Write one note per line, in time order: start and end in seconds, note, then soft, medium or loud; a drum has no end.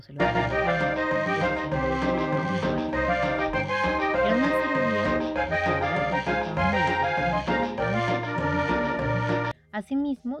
0.20 0.31 A#1 loud
0.20 0.30 F4 loud
0.20 0.30 A#4 medium
0.20 0.30 D5 loud
0.20 0.30 D5 medium
0.20 0.30 F5 loud
0.20 0.30 A#5 loud
0.20 bombo low loud
0.20 high conga loud
0.20 high timbale loud
0.20 long guiro loud
0.35 0.47 A#1 loud
0.35 0.45 F4 medium
0.35 0.45 A#4 medium
0.35 0.45 D5 medium
0.35 0.45 F5 loud
0.35 0.45 A#5 loud
0.35 bombo low loud
0.35 high conga loud
0.35 high timbale loud
0.35 long guiro loud
0.50 0.99 C2 loud
0.50 0.65 G4 medium
0.50 0.65 D#5 medium
0.50 0.67 G5 loud
0.50 bombo low medium
0.50 bombo rim medium
0.50 cowbell loud
0.50 high conga soft
0.50 long guiro medium
0.66 0.94 C5 medium
0.66 0.94 D5 medium
0.66 0.94 F5 medium
0.80 1.02 D#4 medium
0.80 1.02 G4 medium
0.80 1.02 C5 medium
0.80 bombo rim medium
0.80 cowbell medium
0.80 high conga loud
0.80 short guiro medium
0.96 1.24 D#4 medium
0.96 1.24 C5 medium
0.96 1.24 D#5 loud
0.96 bombo rim medium
0.96 short guiro medium
1.11 1.35 G2 medium
1.11 bombo rim medium
1.11 cowbell medium
1.11 high conga soft
1.11 low conga medium
1.11 long guiro medium
1.26 1.40 G4 medium
1.26 1.40 D#5 medium
1.26 1.42 G5 loud
1.26 high conga medium
1.41 1.65 D#2 medium
1.41 1.62 D#4 medium
1.41 1.63 G4 medium
1.41 1.56 C5 medium
1.41 1.63 C5 medium
1.41 1.57 F5 medium
1.41 bombo low medium
1.41 bombo rim medium
1.41 cowbell medium
1.41 high conga medium
1.41 short guiro medium
1.56 1.63 D#4 medium
1.56 1.64 C5 medium
1.56 1.64 D#5 medium
1.56 bombo rim medium
1.56 short guiro medium
1.72 2.20 C2 loud
1.72 2.59 C4 medium
1.72 2.59 G4 medium
1.72 2.59 C5 medium
1.72 bombo low medium
1.72 bombo rim medium
1.72 cowbell loud
1.72 high conga soft
1.72 low conga medium
1.72 long guiro medium
2.02 2.23 D#4 medium
2.02 2.23 G4 medium
2.02 2.24 C5 medium
2.02 bombo rim medium
2.02 cowbell medium
2.02 high conga medium
2.02 short guiro medium
2.17 bombo rim medium
2.17 short guiro medium
2.32 2.56 G2 loud
2.32 bombo rim medium
2.32 cowbell medium
2.32 high conga soft
2.32 low conga medium
2.32 long guiro medium
2.48 high conga medium
2.62 2.87 D#2 medium
2.62 2.84 D#4 medium
2.62 2.84 G4 medium
2.62 2.84 C5 medium
2.62 bombo low medium
2.62 bombo rim medium
2.62 cowbell medium
2.62 high conga medium
2.62 low timbale medium
2.62 short guiro medium
2.78 bombo rim medium
2.78 short guiro medium
2.93 3.41 C2 loud
2.93 3.07 D#4 medium
2.93 3.07 C5 medium
2.93 3.07 D#5 loud
2.93 bombo low medium
2.93 bombo rim medium
2.93 cowbell loud
2.93 high conga soft
2.93 long guiro medium
3.07 3.36 C5 medium
3.07 3.37 D5 medium
3.07 3.39 F5 medium
3.07 high conga medium
3.23 3.44 D#4 medium
3.23 3.44 G4 medium
3.23 3.45 C5 medium
3.23 bombo rim medium
3.23 cowbell medium
3.23 high conga medium
3.23 short guiro medium
3.38 3.45 G4 medium
3.38 3.46 D#5 medium
3.38 3.45 G5 medium
3.38 bombo rim medium
3.38 short guiro medium
3.53 3.78 G2 loud
3.53 3.60 C5 medium
3.53 3.61 G5 medium
3.53 3.60 C6 loud
3.53 bombo rim medium
3.53 cowbell medium
3.53 high conga soft
3.53 low conga medium
3.53 long guiro medium
3.69 3.97 C5 medium
3.69 3.97 G#5 medium
3.69 3.97 C6 loud
3.83 4.08 D#2 medium
3.83 4.05 D#4 medium
3.83 4.05 G4 medium
3.83 4.05 C5 medium
3.83 bombo low medium
3.83 bombo rim medium
3.83 cowbell medium
3.83 high conga medium
3.83 short guiro medium
3.99 4.13 G4 medium
3.99 4.13 D#5 medium
3.99 4.15 G5 medium
3.99 bombo rim medium
3.99 short guiro medium
4.14 4.63 C2 loud
4.14 4.28 C5 medium
4.14 4.28 F5 loud
4.14 bombo low medium
4.14 bombo rim medium
4.14 cowbell loud
4.14 high conga soft
4.14 long guiro medium
4.29 5.17 D#4 medium
4.29 5.16 C5 medium
4.29 5.16 D#5 loud
4.29 high conga medium
4.44 4.66 D#4 medium
4.44 4.66 G4 medium
4.44 4.66 D#5 medium
4.44 bombo rim medium
4.44 cowbell medium
4.44 high conga medium
4.44 short guiro medium
4.59 bombo rim medium
4.59 short guiro medium
4.75 4.99 G2 loud
4.75 bombo rim medium
4.75 cowbell medium
4.75 high conga soft
4.75 low conga medium
4.75 long guiro medium
5.05 5.29 D#2 medium
5.05 5.26 D#4 medium
5.05 5.27 G4 medium
5.05 5.27 C5 medium
5.05 bombo low medium
5.05 bombo rim medium
5.05 cowbell medium
5.05 high conga medium
5.05 low conga medium
5.05 low timbale medium
5.05 short guiro medium
5.20 bombo rim medium
5.20 short guiro medium
5.35 5.84 F2 loud
5.35 5.42 C5 medium
5.35 5.43 F5 medium
5.35 5.43 G#5 loud
5.35 bombo low medium
5.35 bombo rim medium
5.35 cowbell loud
5.35 high conga soft
5.35 long guiro medium
5.51 5.79 G#4 medium
5.51 5.79 D#5 medium
5.51 5.82 G5 medium
5.66 5.87 F4 medium
5.66 5.87 G#4 medium
5.66 5.88 C5 medium
5.66 bombo rim medium
5.66 cowbell medium
5.66 high conga medium
5.66 short guiro medium
5.81 6.09 G#4 medium
5.81 6.10 D5 medium
5.81 6.09 F5 medium
5.81 bombo rim medium
5.81 short guiro medium
5.96 6.20 C2 loud
5.96 bombo rim medium
5.96 cowbell medium
5.96 high conga soft
5.96 low conga medium
5.96 long guiro medium
6.11 6.18 C5 medium
6.11 6.19 G5 medium
6.11 6.19 A#5 medium
6.11 high conga medium
6.26 6.51 G#2 medium
6.26 6.48 F4 medium
6.26 6.48 G#4 medium
6.26 6.40 C5 medium
6.26 6.48 C5 medium
6.26 6.41 F5 medium
6.26 6.41 G#5 medium
6.26 bombo low medium
6.26 bombo rim medium
6.26 cowbell medium
6.26 high conga medium
6.26 short guiro medium
6.41 bombo rim medium
6.41 short guiro medium
6.57 7.05 F2 loud
6.57 6.71 F5 medium
6.57 6.71 G#5 medium
6.57 6.71 C6 loud
6.57 bombo low medium
6.57 bombo rim medium
6.57 cowbell loud
6.57 high conga soft
6.57 low conga medium
6.57 long guiro medium
6.72 7.00 C5 medium
6.72 7.01 G5 medium
6.72 7.03 A#5 loud
6.86 7.08 F4 medium
6.86 7.08 G#4 medium
6.86 7.08 C5 medium
6.86 bombo rim medium
6.86 cowbell medium
6.86 high conga medium
6.86 short guiro medium
7.02 7.31 C5 medium
7.02 7.31 F5 medium
7.02 7.32 G#5 loud
7.02 bombo rim medium
7.02 short guiro medium
7.17 7.41 C2 loud
7.17 bombo rim medium
7.17 cowbell medium
7.17 high conga soft
7.17 low conga medium
7.17 long guiro medium
7.33 7.39 D#5 medium
7.33 7.40 G#5 medium
7.33 7.40 C6 medium
7.33 high conga medium
7.47 7.72 G#2 medium
7.47 7.69 F4 medium
7.47 7.69 G#4 medium
7.47 7.62 C5 medium
7.47 7.69 C5 medium
7.47 7.62 F5 medium
7.47 7.62 A#5 medium
7.47 bombo low medium
7.47 bombo rim medium
7.47 cowbell medium
7.47 high conga medium
7.47 low timbale medium
7.47 short guiro medium
7.62 bombo rim medium
7.62 short guiro medium
7.78 8.26 A#1 loud
7.78 7.92 A#4 medium
7.78 7.92 D5 medium
7.78 7.92 G5 loud
7.78 bombo low medium
7.78 bombo rim medium
7.78 cowbell loud
7.78 high conga soft
7.78 long guiro medium
7.93 8.21 F4 medium
7.93 8.21 D5 medium
7.93 8.24 F5 medium
8.08 8.29 F4 medium
8.08 8.29 A#4 medium
8.08 8.29 D5 medium
8.08 bombo rim medium
8.08 cowbell medium
8.08 high conga medium
8.08 short guiro medium
8.23 8.37 D4 medium
8.23 8.38 A#4 medium
8.23 8.38 D5 medium
8.23 bombo rim medium
8.23 short guiro medium
8.38 8.62 F2 loud
8.38 8.95 D4 medium
8.38 8.96 A#4 medium
8.38 8.99 D5 medium
8.38 bombo rim medium
8.38 cowbell medium
8.38 high conga soft
8.38 low conga medium
8.38 long guiro medium
8.53 high conga medium
8.68 8.93 D2 medium
8.68 8.90 F4 medium
8.68 8.90 A#4 medium
8.68 8.90 D5 medium
8.68 bombo low medium
8.68 bombo rim medium
8.68 cowbell medium
8.68 high conga medium
8.68 low timbale medium
8.68 short guiro medium
8.84 bombo rim medium
8.84 short guiro medium
8.99 9.47 A#1 loud
8.99 9.52 D4 medium
8.99 9.52 A#4 medium
8.99 9.52 D5 medium
8.99 bombo low medium
8.99 bombo rim medium
8.99 cowbell loud
8.99 high conga soft
8.99 low conga medium
8.99 long guiro medium
9.14 high conga medium
9.29 9.50 F4 medium
9.29 9.50 A#4 medium
9.29 9.51 D5 medium
9.29 bombo rim medium
9.29 cowbell medium
9.29 high conga medium
9.29 short guiro medium
9.44 bombo rim medium
9.44 short guiro medium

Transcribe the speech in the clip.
se los cortaban, les hacían algo que se llamaba una vaquectomía. Era una cirugía a través de la cual trataban molestias estomacales crónicas como diarreas. Asimismo,